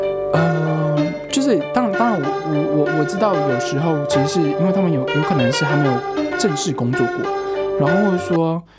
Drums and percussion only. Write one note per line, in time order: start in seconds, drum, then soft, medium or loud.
0.03 tabla te medium
0.34 tabla tin medium
0.34 tabla ge medium
0.65 tabla na medium
0.82 tabla ke medium
0.98 tabla te medium
1.14 tabla te medium
1.29 tabla ke medium
1.44 tabla te medium
1.60 tabla na medium
1.92 tabla ke medium
2.23 tabla na medium
2.54 tabla na medium
2.85 tabla te medium
3.01 tabla te medium
3.17 tabla ke medium
3.33 tabla te medium
3.47 tabla te medium
3.64 tabla te medium
3.80 tabla ke medium
3.95 tabla te medium
4.11 tabla na loud
4.11 tabla ge medium
4.43 tabla te medium
4.74 tabla na medium
5.05 tabla te medium
5.36 tabla tin medium
5.36 tabla ge medium
5.68 tabla na medium
5.99 tabla te medium
6.14 tabla te medium
6.30 tabla ke medium
6.45 tabla te medium
6.61 tabla te medium
6.77 tabla te medium
6.93 tabla ke medium
7.09 tabla te medium
7.24 tabla na medium
7.55 tabla na medium
7.86 tabla na medium
7.86 tabla ge medium
8.17 tabla ge medium